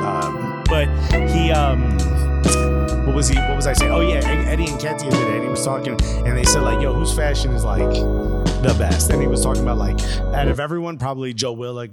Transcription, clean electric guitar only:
0.00 0.37 C5 medium
0.37 0.63 B4 medium
0.69 1.13 A5 loud
1.13 1.73 F#5 medium
1.73 1.97 E5 medium
2.48 3.36 D#5 loud
3.36 3.76 F#5 loud
3.81 4.25 D5 loud
4.25 5.15 A4 medium
5.14 6.41 C#5 medium
6.46 8.19 B4 medium

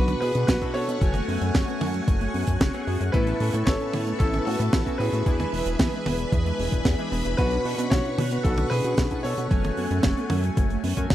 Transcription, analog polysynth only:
0.00 0.59 B2 medium
0.00 0.59 B3 medium
0.00 0.59 D4 medium
0.00 0.59 F#4 medium
0.00 0.59 B4 loud
0.62 0.98 B2 medium
0.62 0.98 C#4 medium
0.62 0.98 D4 medium
0.62 0.98 F#4 medium
0.62 0.98 A4 medium
1.01 2.71 A3 loud
1.01 2.71 C#4 medium
1.01 2.71 F#4 medium
1.01 2.71 G#5 loud
2.74 3.11 A3 medium
2.74 3.11 C#4 medium
2.74 3.11 F#4 medium
2.74 3.11 G#4 loud
3.14 4.84 A2 loud
3.14 4.84 B3 medium
3.14 4.84 C#4 medium
3.14 4.84 E4 medium
3.14 4.84 A4 loud
4.86 5.23 A2 medium
4.86 5.23 B3 medium
4.86 5.23 C#4 medium
4.86 5.23 E4 medium
4.86 5.23 F#4 loud
5.26 6.96 E3 loud
5.26 6.96 D4 medium
5.26 6.96 E4 medium
5.26 6.96 G#4 medium
5.26 6.96 B4 loud
6.99 7.35 E3 medium
6.99 7.35 D4 medium
6.99 7.35 E4 medium
6.99 7.35 G#4 medium
6.99 7.35 B4 medium
7.38 9.08 B2 loud
7.38 9.08 C#4 medium
7.38 9.08 D4 medium
7.38 9.08 F#4 medium
7.38 9.08 B4 loud
9.11 9.48 B2 medium
9.11 9.48 C#4 medium
9.11 9.48 D4 medium
9.11 9.48 F#4 medium
9.11 9.48 A4 loud
9.51 10.94 A3 loud
9.51 10.94 C#4 medium
9.51 10.94 F#4 medium
9.51 10.94 G#5 loud
10.97 11.15 A3 loud
10.97 11.15 C#4 medium
10.97 11.15 F#4 medium
10.97 11.15 G#5 loud

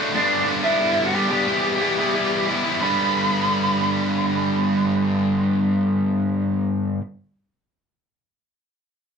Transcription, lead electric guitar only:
0.16 0.46 D4 medium
0.16 0.46 D5 medium
0.64 1.03 E4 medium
0.64 1.06 E5 medium
1.06 1.14 F#4 medium
1.06 1.14 F#5 medium
1.15 1.29 G4 medium
1.15 1.29 G5 medium
1.30 2.43 G4 medium
1.30 2.44 G5 medium
2.81 6.25 B5 medium

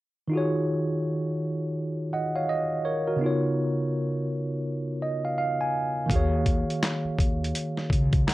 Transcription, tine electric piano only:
0.28 3.15 D#3 medium
0.28 3.16 D#4 medium
0.32 2.09 F4 medium
0.32 2.10 F#4 medium
0.32 2.11 G#4 medium
0.38 2.12 C#5 medium
2.13 2.34 D#5 soft
2.13 2.34 F#5 medium
2.36 2.48 C#5 soft
2.36 2.48 F5 medium
2.49 2.83 D#5 medium
2.85 3.06 A#4 soft
2.85 3.06 C#5 medium
3.07 3.41 F#4 soft
3.07 3.41 A#4 medium
3.16 6.03 C#3 medium
3.16 6.05 B3 medium
3.21 6.06 D#4 medium
3.21 6.07 F4 medium
3.26 6.08 C#5 medium
5.02 5.22 D#5 medium
5.25 5.37 F5 medium
5.38 5.58 F5 medium
5.61 6.07 G#5 medium
6.06 8.33 D#3 medium
6.06 8.33 A#3 medium
6.06 8.33 F5 medium
6.12 8.33 F#4 medium
6.12 8.33 G#4 medium
6.12 8.33 C#5 medium
8.27 8.33 F#5 medium
8.27 8.33 A#5 medium

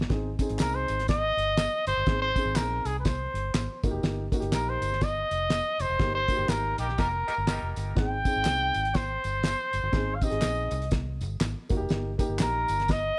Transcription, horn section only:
6.79 6.87 G3 medium
6.79 6.87 A#3 medium
6.79 6.87 D#4 medium
6.79 6.87 A#4 medium
6.99 7.08 G3 medium
6.99 7.08 A#3 loud
6.99 7.08 D#4 medium
6.99 7.08 A#4 loud
7.28 7.34 G3 loud
7.28 7.34 A#3 medium
7.28 7.34 D#4 loud
7.28 7.34 A#4 loud
7.48 7.95 G3 medium
7.48 7.95 A#3 loud
7.48 7.95 D#4 medium
7.48 7.95 A#4 loud

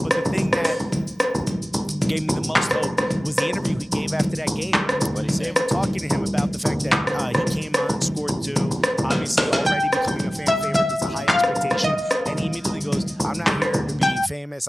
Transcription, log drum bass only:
0.25 0.36 C2 medium
0.38 0.51 A#1 medium
0.53 0.63 A1 medium
0.80 0.91 G1 medium
1.35 1.69 A1 loud
1.74 2.22 G1 medium
2.29 2.53 A1 loud
2.56 2.80 A1 medium
2.83 2.96 F1 loud
2.98 3.09 G1 medium
3.53 3.87 F1 loud
3.92 4.40 G1 loud
4.47 4.71 G#1 medium
4.74 4.98 G1 medium
5.02 5.25 D2 loud
5.71 6.05 D2 medium
6.11 6.58 C2 loud
6.65 6.89 D2 medium
6.92 7.16 D2 loud
7.20 7.33 G1 medium
7.35 7.45 A1 loud
7.89 8.24 G1 loud
8.29 8.52 A1 medium
8.56 8.69 A#1 loud
8.71 8.82 A1 medium
8.98 9.09 D2 medium
9.10 9.24 A#1 medium
9.38 9.51 A1 loud
9.53 9.63 G1 loud
10.07 10.42 A1 loud
10.47 10.95 G1 medium
11.02 11.25 A1 medium
11.29 11.52 A1 medium
11.56 11.69 F1 loud
11.71 11.82 G1 medium
12.26 12.60 F1 loud
12.65 13.13 G1 medium
13.20 13.43 G#1 medium
13.47 13.71 G1 medium
13.74 13.98 D2 loud

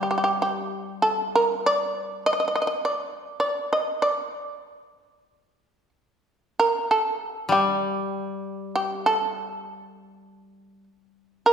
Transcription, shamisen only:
0.03 0.09 G4 soft
0.11 0.17 G4 medium
0.18 0.23 G4 soft
0.24 0.31 G4 medium
0.42 1.00 G4 medium
1.02 1.32 A4 medium
1.35 1.64 A#4 medium
1.66 2.04 D5 medium
2.04 2.22 A#4 medium
2.26 2.32 D#5 medium
2.33 2.39 D#5 medium
2.40 2.47 D#5 medium
2.48 2.54 D#5 medium
2.56 2.61 D#5 medium
2.62 2.66 D#5 medium
2.67 2.74 D#5 medium
2.85 3.39 D5 medium
3.40 3.69 D5 medium
3.73 4.01 D#5 medium
4.02 4.70 D5 medium
4.70 4.84 D#5 medium
4.84 5.08 D5 medium
5.08 5.22 D#5 medium
5.22 5.89 D5 medium
6.59 6.88 A#4 medium
6.91 7.28 A4 medium
7.28 7.48 G4 medium
7.52 8.70 G4 medium
8.76 9.04 G4 medium
9.06 10.84 A4 medium
11.46 11.52 A#4 medium

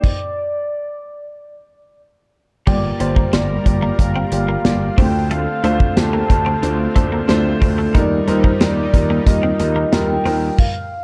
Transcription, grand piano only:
2.66 2.91 A#3 medium
2.66 2.91 F4 medium
2.66 2.92 G4 medium
2.66 2.92 D5 loud
2.99 3.24 A#3 medium
2.99 3.24 F4 medium
2.99 3.25 G4 medium
2.99 3.25 D5 loud
3.32 3.57 A#3 medium
3.32 3.57 F4 medium
3.32 3.57 G4 medium
3.32 3.58 D5 medium
3.65 3.90 A#3 medium
3.65 3.90 F4 medium
3.65 3.90 G4 medium
3.65 3.91 D5 medium
3.98 4.23 A#3 medium
3.98 4.23 F4 medium
3.98 4.23 G4 medium
3.98 4.24 D5 medium
4.32 4.56 A#3 medium
4.32 4.56 F4 medium
4.32 4.57 G4 medium
4.32 4.57 D5 medium
4.64 4.89 A#3 medium
4.64 4.89 F4 medium
4.64 4.89 G4 medium
4.64 4.90 D5 loud
4.97 5.50 A3 medium
4.97 5.50 D4 medium
4.97 5.51 F4 medium
4.97 5.51 C5 medium
5.63 5.88 A3 medium
5.63 5.88 D4 medium
5.63 5.88 F4 medium
5.63 5.89 C5 loud
5.96 6.21 A3 medium
5.96 6.21 D4 medium
5.96 6.21 F4 medium
5.96 6.21 G4 medium
6.29 6.54 A3 medium
6.29 6.54 D4 medium
6.29 6.54 F4 medium
6.29 6.54 C5 medium
6.62 6.87 A3 medium
6.62 6.87 D4 medium
6.62 6.87 F4 medium
6.62 6.87 C5 medium
6.95 7.20 A3 medium
6.95 7.20 D4 medium
6.95 7.20 F4 medium
6.95 7.20 C5 medium
7.28 7.53 A3 loud
7.28 7.53 D4 loud
7.28 7.53 F4 loud
7.28 7.53 C5 loud
7.61 7.86 A3 medium
7.61 7.86 D4 medium
7.61 7.86 F4 medium
7.61 7.86 C5 loud
7.94 8.19 G3 loud
7.94 8.19 D#4 medium
7.94 8.19 F4 medium
7.94 8.19 A#4 loud
8.27 8.52 G3 loud
8.27 8.52 D#4 medium
8.27 8.52 F4 medium
8.27 8.52 A#4 loud
8.60 8.85 G3 medium
8.60 8.85 D#4 medium
8.60 8.85 F4 medium
8.60 8.85 A#4 medium
8.93 9.18 G3 medium
8.93 9.18 D#4 medium
8.93 9.18 F4 medium
8.93 9.18 A#4 medium
9.26 9.51 G3 medium
9.26 9.51 D#4 medium
9.26 9.51 F4 medium
9.26 9.51 A#4 medium
9.59 9.84 G3 medium
9.59 9.84 D#4 medium
9.59 9.84 F4 medium
9.59 9.84 A#4 medium
9.92 10.17 G3 medium
9.92 10.17 D#4 medium
9.92 10.17 F4 medium
9.92 10.17 A#4 loud
10.25 10.49 G3 medium
10.25 10.50 D#4 medium
10.25 10.50 F4 medium
10.25 10.50 A#4 medium

